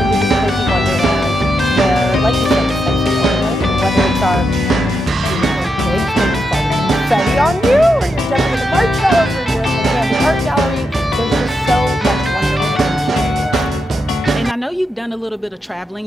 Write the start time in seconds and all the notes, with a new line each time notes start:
Already playing: D3 G3 B3 D4 G4 G5
0.11 G2 B3 D4 G4, open hi-hat
0.22 G5
0.30 G1 G3 B3 D4 G4, kick, snare
0.48 B3 D4 G4 F#5, open hi-hat
0.66 G1 G3 B3 D4 G4 E5, kick
0.83 B3 D4 G4, open hi-hat
0.99 G3 D5
1.04 G1 B3 D4 G4, kick, snare
1.22 G1 D5, open hi-hat
1.41 D2 D5, kick
1.58 B3 D4 G4 C5, open hi-hat
1.75 B1 G3 B3 D4 G4 D5, kick, snare
1.95 B3 D4 G4, snare, open hi-hat
2.12 C2 D#3 C4 D#4 G4 D#5, kick
2.30 D#4 G4, open hi-hat
2.46 C4 D5
2.51 A1 D#4 G4, kick, snare
2.69 D#5, open hi-hat
2.87 C2, kick
3.05 C3 D#4 G4 D#5, open hi-hat
3.22 A1 C4 D#4 G4, kick, snare
3.40 D#4 G4, snare, open hi-hat
3.59 G1 D3 F#3 B3 D4 F#4, kick
3.65 D5
3.78 B3 D4, open hi-hat
3.83 B4
3.96 G1 F#3 B3 D4, kick, snare
4.15 G1, open hi-hat
4.34 D2, kick
4.50 B3 D4, open hi-hat
4.66 A1 F#3 B3 D4, kick, snare
4.87 B3 D4, snare, open hi-hat
5.06 D2 D3 E3 A3 E4, kick, crash
5.23 F#3 A3 E4, closed hi-hat
5.43 D3 F#4, kick, snare, closed hi-hat
5.59 C2, closed hi-hat
5.64 G4
5.78 D2 F#3 A3 E4, kick, closed hi-hat
5.98 closed hi-hat
6.08 A4
6.15 C2 F#3 A3 E4 C5, kick, snare, closed hi-hat
6.34 B4, closed hi-hat
6.52 D3 A4, kick, closed hi-hat
6.70 F#3 A3 E4 A4, closed hi-hat
6.89 D3, kick, snare, closed hi-hat
6.93 G4
7.07 F#4, closed hi-hat
7.17 snare
7.26 D2 F#3 A3 E4, kick, closed hi-hat
7.45 closed hi-hat
7.63 G2 F#3 A3 E4, kick, snare, closed hi-hat
7.81 C2 C3 E3 G3, closed hi-hat
8.01 kick, closed hi-hat
8.18 E3 C4 E4 G4, closed hi-hat
8.36 C3 F#4, kick, snare, closed hi-hat
8.53 A1 G4
8.57 closed hi-hat
8.73 C2 E3 C4 E4 G4, kick, closed hi-hat
8.93 closed hi-hat
9.00 A4
9.09 A1 E3 C4 E4 G4 C5, kick, snare, closed hi-hat
9.26 B4
9.30 closed hi-hat
9.47 C3 A4, kick, closed hi-hat
9.65 E3 C4 E4 G4 A4, closed hi-hat
9.84 C3, kick, snare, closed hi-hat
10.02 G4, closed hi-hat
10.11 snare
10.19 C2 E3 C4 E4 G4, kick, closed hi-hat
10.39 closed hi-hat
10.57 E2 E3 C4 E4 G4, kick, snare, closed hi-hat
10.76 D2, closed hi-hat
10.94 D2 D3 A3 D5 F#5, kick, closed hi-hat
11.12 A3 D4 F#4 B4, closed hi-hat
11.31 D3, kick, snare, closed hi-hat
11.48 C2 A4, closed hi-hat
11.66 D2 A3 D4 F#4 A4, kick, closed hi-hat
11.86 closed hi-hat
12.01 C2 A3 F#4 B4, kick, snare, closed hi-hat
12.05 D4
12.23 C5, closed hi-hat
12.42 D3, kick, closed hi-hat
12.57 D4 F#4 D5
12.62 A3, closed hi-hat
12.77 D3 F#5, kick, snare, closed hi-hat
12.98 closed hi-hat
13.08 snare
13.16 D2 A3 D4 F#4, kick, closed hi-hat
13.36 closed hi-hat
13.53 D2 A3 D4 F#4, kick, snare, closed hi-hat
13.71 closed hi-hat
13.90 D2 B3, kick, closed hi-hat
14.09 A3 D4 F#4, closed hi-hat
14.25 D3 F#4, kick, snare, closed hi-hat
14.44 C2 G4, closed hi-hat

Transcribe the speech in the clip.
into this crazy wonderland where, like we say, it's sensory overload. But whether it's our unicorn pigs maybe farting confetti on you, or you're jumping in the marshmallows, or you're in the candy art gallery. There's just so much wonderment and joy here. And I know you've done a little bit of traveling.